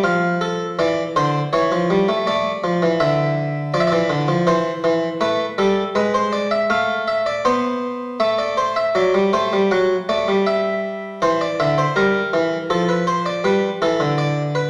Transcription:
0.04 F3 F5
0.41 A4
0.79 E3 D5
1.16 D3 C5
1.53 E3 C#5
1.72 F3
1.90 G3
2.09 A3
2.27 A3 D5
2.64 F3
2.82 E3
3.00 D3 E5
3.74 F3 D5
3.80 E5
3.87 D5
3.92 E3
4.10 D3
4.28 F3
4.47 E3 C5
4.84 E3
5.21 A3 B4
5.58 G3 A4
5.95 G#3 B4
6.14 C5
6.33 D5
6.51 E5
6.70 A3 F5
7.08 E5
7.26 D5
7.45 B3 C5
8.20 A3 E5
8.38 D5
8.57 C5
8.76 E5
8.95 F#3 D5
9.14 G3
9.33 A3 C5
9.53 G3
9.71 F#3 F#5
10.09 A3 D5
10.28 G3
10.47 E5
11.22 E3 C5
11.41 D5
11.60 D3 E5
11.78 C5
11.96 G3 A#4
12.33 E3
12.70 F3 A4
12.89 B4
13.07 C5
13.26 D5
13.44 G3 B4
13.82 E3 A4
14.00 D3
14.18 D5
14.55 B4

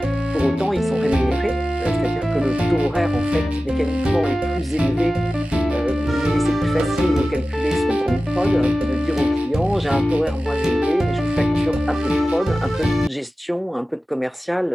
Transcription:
0.02 A1 C#4, cowbell, long guiro
0.39 E2 C#4 E4 A4, cowbell, high conga, short guiro
0.57 short guiro
0.76 E2 A3, cowbell, long guiro
1.12 C#2 C#4 E4 G4 A4, cowbell, high conga, low conga, short guiro
1.31 F4, short guiro
1.49 D2, cowbell, long guiro
1.85 A1 D4 E4 F4 A4, cowbell, high conga, short guiro
2.04 F4, short guiro
2.22 A1 E4, cowbell, long guiro
2.42 D4
2.58 A1 D4 F4 A4, cowbell, high conga, low timbale, short guiro
2.78 F4, short guiro
2.95 G1 D4, cowbell, long guiro
3.14 low conga
3.32 D2 D4 G4 A#4, cowbell, high conga, short guiro
3.51 short guiro
3.69 D2 C4, cowbell, long guiro
3.88 C4
4.05 G1 D4 G4 A#4, cowbell, high conga, low conga, low timbale, short guiro
4.24 F4, short guiro
4.42 D2, cowbell, long guiro
4.78 A1 D4 E4 F4 A4, cowbell, high conga, short guiro
4.97 F4, short guiro
5.15 A1, cowbell, high conga, long guiro
5.34 D4
5.51 D2 D4 E4 F4 A4, cowbell, high conga, low timbale, short guiro
5.70 D4, short guiro
5.88 D2, cowbell, long guiro
6.07 A#4, low conga
6.24 A1 D4 F4 A4, cowbell, high conga, short guiro
6.43 G4, short guiro
6.61 A1 A4, cowbell, high conga, long guiro
6.80 G4, high conga, high timbale
6.98 D2 D4 F4 A4, cowbell, high conga, high timbale, short guiro
7.16 low conga, low timbale, short guiro
7.35 D2, cowbell, high conga, long guiro
7.53 A4
7.71 D4 F4 A4, high conga, short guiro
7.90 G4, short guiro
8.08 A1 F4, cowbell, high conga, low conga, long guiro
8.27 D4
8.44 A1 D4 F4 A4, high conga, low timbale, short guiro
8.63 D4, high conga, short guiro
8.81 D2, cowbell, high conga, long guiro
9.17 D4 F4 A4, high conga, short guiro
9.36 short guiro
9.54 A1, cowbell, high conga, low conga, long guiro
9.73 high conga
9.90 A1 D4 F4 A4, high conga, low timbale, short guiro
10.09 short guiro
10.27 D2, cowbell, high conga, long guiro
10.46 A4
10.64 D4 F4 A4, high conga, short guiro
10.82 G4, short guiro
11.00 A1 F4, cowbell, high conga, low conga, long guiro
11.18 D4
11.36 A1 D4 F4 A4, high conga, low timbale, short guiro
11.55 D4, high conga, short guiro
11.73 D2, cowbell, high conga, low conga, long guiro
11.92 G4
12.02 A4
12.09 D4 F4 A4, high conga, short guiro
12.28 short guiro
12.38 G4
12.46 A1 A4, cowbell, high conga, low conga, long guiro
12.65 high conga
12.74 C5
12.82 A1 D4 F4 A4 D5, high conga, low conga, low timbale, short guiro
13.01 high conga, short guiro

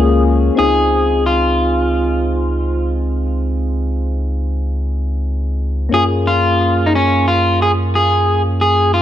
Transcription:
Already playing: C#2 A#3 C#4 F4 G#4
0.55 C4 D#4 G#4
0.59 C#2 F4 G#4
1.26 F4
5.89 F#2 A#3 C#4
5.94 F4 G#4
6.27 F4
6.86 D#4
6.95 C#4
7.28 F4
7.62 G#4
7.95 G#4
8.61 G#4
8.94 F4

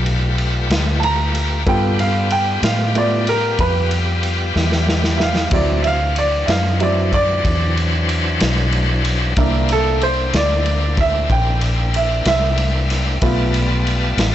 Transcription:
Already playing: B1 A3 F4 G4 B4
0.06 ride
0.38 ride
0.70 D2, snare, ride
1.00 A5, ride
1.04 A#5
1.35 ride
1.66 G2 G3 B3 F4 G4 A4 G5, kick, ride
1.99 F5, ride
2.30 G5, ride
2.63 A2 F5, snare, ride
2.95 A3 B3 F4 D5, ride
3.27 A#4, ride
3.59 F2 B4, kick, ride
3.91 ride
4.23 ride
4.56 E2, snare
4.72 snare
4.89 snare
5.04 snare
5.18 E5, snare
5.22 F5
5.36 snare
5.51 D2 E3 F#3 C4 D4 E4 C5 D5, kick, ride, splash
5.83 E5, ride
5.87 F5
6.16 D5, ride
6.46 F#2 E5, snare, ride
6.50 F5
6.80 F#3 C4 E4 D5, ride
7.13 D5, kick, snare, ride
7.45 E2, kick, ride
7.77 ride
8.09 ride
8.40 B1, snare, ride
8.72 ride
9.05 ride
9.37 C2 A#3 D4 E4 C5, kick, ride
9.69 A4, ride
10.01 C5, ride
10.33 D2 D5, snare, ride
10.66 ride
10.97 E5, kick, snare, ride
11.30 A#1 G5, kick, ride
11.61 ride
11.94 E5, ride
12.25 C2 E5, snare, ride
12.58 ride
12.90 snare, ride
13.22 B1 G3 A3 B3 F4 A5, kick, ride
13.54 ride
13.87 ride
14.17 A1, snare, ride

